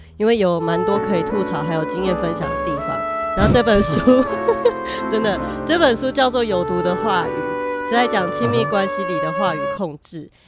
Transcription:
0.57 A4
0.91 B1 A3 C#4 D4
0.95 F#4
1.29 A3 C#4 D4 B4
1.33 F#4
2.02 A3 B3 D4 D5, muted fingered electric bass stroke
2.07 G#4
2.27 A1
2.41 C#5
2.78 E5
3.53 E1 D5
3.87 F#1 A3 C4 E4
3.92 G#4
4.25 C3 A3 E4 C#5
4.30 F4
4.36 F#4
4.64 C5
4.98 A3 C4 E4, muted fingered electric bass stroke
5.03 F#4
5.22 A1
5.36 F1 A3 D4 D#4
5.40 F4
5.47 G4
5.75 F1
6.49 F1 A4
6.83 E1 B3 D4 F#4
6.88 G4
7.20 B3 D4 F#4
7.24 G4 B4
7.94 B3 D4 F#4, muted fingered electric bass stroke
7.99 A4 D5
8.18 G1
8.73 C#5
9.46 C#2

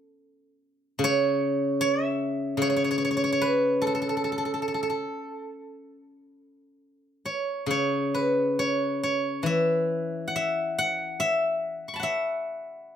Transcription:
Already playing: A4
0.99 C#3
1.04 C#5
1.81 C#5
2.05 E5
2.57 C#3
2.62 C#5
2.70 C#5
2.76 C#5
2.84 C#5
2.91 C#5
2.98 C#5
3.05 C#5
3.11 C#5
3.17 C#5
3.24 C#5
3.32 C#5
3.41 B4
3.82 A4
3.87 A4
3.95 A4
4.02 A4
4.09 A4
4.17 A4
4.24 A4
4.32 A4
4.38 A4
4.45 A4
4.54 A4
4.62 A4
4.68 A4
4.74 A4
4.83 A4
4.90 A4
7.25 C#5
7.66 C#3
7.71 C#5
8.14 B4
8.59 C#5
9.03 C#5
9.43 E3 E5
10.28 F#5
10.36 E5
10.78 F#5
11.20 E5
11.88 C#6
11.94 A5 B5
12.00 E5 F#5

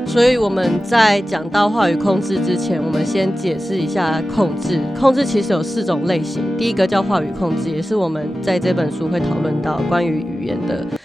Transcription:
0.06 D#3 G3 A#3 D4
0.50 G3 A#3 D4
0.63 D#3 G3 A#3 D4
0.78 G3 D4
0.92 D#3 G3 A#3 D4
1.50 D#3 G3 A#3 D4
1.79 D#3 G3 A#3 D4
2.06 D#3 G3 A#3 D4
2.20 G3 A#3 D4
2.35 D#3 G3 A#3 D4
2.79 G3 A#3 D4
2.92 D#3 G3 A#3 D4
3.07 G3 A#3 D4
3.20 D#3 G3 A#3 D4
3.78 D#3 G3 A#3 D4
4.06 D#3 G3 A#3 D4
4.35 D#3 G3 A#3 D4
4.49 G3 A#3 D4
4.64 D#3 G3 A#3 D4
5.06 G3 A#3 D4
5.21 D#3 G3 A#3 D4
5.91 G3 A#3 D4
6.06 D#3 G3 A#3 D4
6.35 D#3 G3 A#3 D4
6.63 C3 G3 A#3 D#4
6.77 G3 A#3 D#4
6.91 C3 G3 A#3 D#4
7.35 G3 A#3 D#4
7.50 C3 G3 A#3 D#4
7.63 G3 A#3 D#4
8.20 G3 A#3 D#4
8.33 C3 G3 A#3 D#4
8.48 G3 A#3 D#4
8.62 C3 G3 A#3 D#4
8.90 C3 G3 A#3 D#4
9.04 G3 A#3 D#4
9.19 A#2 D3 F3 A#3 D4 G#4
9.62 F3 A#3 D4 G#4
9.78 A#2 D3 F3 A#3 D4 G#4
9.91 F3 A#3 D4 G#4
10.49 F3 A#3 D4 G#4
10.60 F3 A#3 D4 G#4
10.77 F3 A#3 D4 G#4
10.91 A#2 D3 F3 A#3 D4 G#4

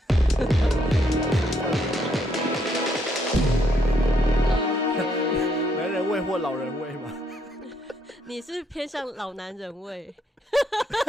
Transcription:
0.10 D#1 A#3 D#4 F#4 D#5, kick, snare, riser
0.30 closed hi-hat
0.35 A#4
0.41 cross-stick
0.50 E1, kick, snare
0.71 cross-stick, closed hi-hat
0.78 F#5
0.91 D#1, kick, snare
1.12 D#1, closed hi-hat
1.23 closed hi-hat
1.32 kick, snare
1.43 cross-stick
1.53 open hi-hat
1.64 cross-stick
1.73 E1 B3 E4 G#4 E5, kick, snare
1.93 snare, closed hi-hat
2.04 B4
2.14 E1, kick, snare
2.33 E1 G#5, snare, closed hi-hat
2.45 E1
2.55 kick, snare
2.66 snare
2.75 snare, closed hi-hat
2.86 snare, closed hi-hat
2.95 kick, snare
3.06 B1, snare
3.16 snare, open hi-hat
3.27 B1, snare
3.36 D#1 A#3 D#4 F#4 D#5, snare, floor tom, crash
3.43 A#4
3.49 F#5

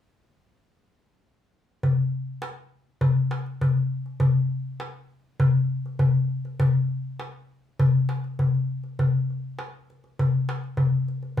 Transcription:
1.83 darbuka dum
2.42 darbuka tek
3.01 darbuka dum
3.31 darbuka tek
3.46 darbuka ka
3.61 darbuka dum
3.77 darbuka ka
4.06 darbuka ka
4.20 darbuka dum
4.80 darbuka tek
5.40 darbuka dum
5.86 darbuka ka
5.99 darbuka dum
6.15 darbuka ka
6.45 darbuka ka
6.60 darbuka dum
7.20 darbuka tek
7.79 darbuka dum
8.09 darbuka tek
8.24 darbuka ka
8.39 darbuka dum
8.54 darbuka ka
8.84 darbuka ka
8.99 darbuka dum
9.30 darbuka ka
9.59 darbuka tek
9.90 darbuka ka
10.04 darbuka ka
10.19 darbuka dum
10.49 darbuka tek
10.64 darbuka ka
10.77 darbuka dum
11.08 darbuka ka
11.23 darbuka ka

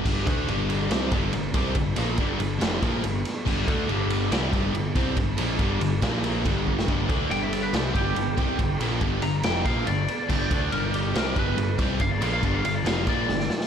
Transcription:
0.05 G1 G2 D3 G3, kick, crash
0.27 D2 D3 A3 D4, kick, ride
0.48 G1 G2 D3 G3, ride
0.70 ride
0.91 C2 C3 G3 C4, snare, ride
1.12 G1 G2 D3 G3, kick, ride
1.33 G1 G2 D3, ride
1.54 C2 C3 G3 C4, kick, ride
1.75 G1 G2 D3, kick, ride
1.96 A#1 A#2 F3 A#3, ride
2.18 G1 G2 D3 G3, kick, ride
2.40 G1 G2 D3, ride
2.61 F1 F2 C3 F3, snare, ride
2.82 A#1 A#2 F3 A#3, kick, ride
3.03 G1 G2 D3, ride
3.25 snare, ride
3.46 G1 G2 D3 G3, kick, crash
3.67 D2 D3 A3 D4, kick, ride
3.88 G1 G2 D3 G3, ride
4.10 ride
4.30 C2 C3 G3 C4, snare, ride
4.52 G1 G2 D3 G3, kick, ride
4.73 G1 G2 D3, ride
4.95 C2 C3 G3 C4, kick, ride
5.16 G1 G2 D3, kick, ride
5.38 A#1 A#2 F3 A#3, ride
5.59 G1 G2 D3 G3, kick, ride
5.81 G1 G2 D3, ride
6.02 A#1 A#2 F3 A#3, kick, snare, ride
6.24 ride
6.45 G1 G2 D3 G3, kick, ride
6.67 kick
6.79 snare
6.87 G1 G2 D3 G3, kick, ride
7.09 D2 D3 A3 D4, kick, ride
7.30 G1 G2 D3 G3 G5, ride
7.43 E5
7.53 D5, ride
7.63 B4
7.73 C2 C3 G3 C4 A4, snare, ride
7.84 G4
7.94 G1 G2 D3 G3 G4, kick, ride
8.16 G1 G2 D3, ride
8.37 C2 C3 G3 C4, kick, ride
8.59 G1 G2 D3, kick, ride
8.79 A#1 A#2 F3 A#3, ride
9.01 G1 G2 D3 G3, kick, ride
9.22 G1 G2 D3 A#5, ride
9.43 F1 F2 C3 F3 G5, snare, ride
9.65 A#1 A#2 F3 A#3 F5, kick, ride
9.86 G1 G2 D3 D5, ride
10.08 ride
10.29 G1 G2 D3 G3, kick, crash
10.50 D2 D3 A3 D4, kick, ride
10.72 G1 G2 D3 G3 A#4, ride
10.94 G4, ride
11.15 C2 C3 G3 C4 A#4, snare, ride
11.36 G1 G2 D3 G3 B4, kick, ride
11.57 G1 G2 D3, ride
11.79 C2 C3 G3 C4, kick, snare, ride
12.00 G1 G2 D3 F5, kick, ride
12.11 D5
12.21 A#1 A#2 F3 A#3 F5, ride
12.33 F5
12.43 G1 G2 D3 G3 D5, kick, ride
12.55 F5
12.64 G1 G2 D3 F5, ride
12.75 D5
12.85 F1 F2 C3 F3 F5, snare, ride
13.07 A#1 A#2 F3 A#3 D5, kick, ride
13.28 G1 G2 D3, snare
13.40 snare
13.50 snare
13.60 snare

